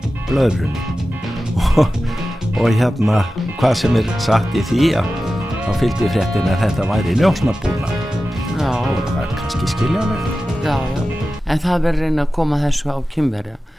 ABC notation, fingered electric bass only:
X:1
M:4/4
L:1/16
Q:"Swing 16ths" 1/4=126
K:Bbm
V:1 name="Fingered electric bass" clef=bass
B,,,4 A,,,3 F,,3 B,,3 B,,,3 | B,,2 z2 A,,,2 z F,, z8 | B,,,4 B,,,3 B,,,3 B,,,3 D,,3 | B,,,4 B,,,3 B,,,3 B,,,3 D,,3 |
B,,,4 B,,,3 B,,,3 B,,,3 D,,3 | B,,,4 B,,,3 B,,,3 B,,,3 D,,3 |]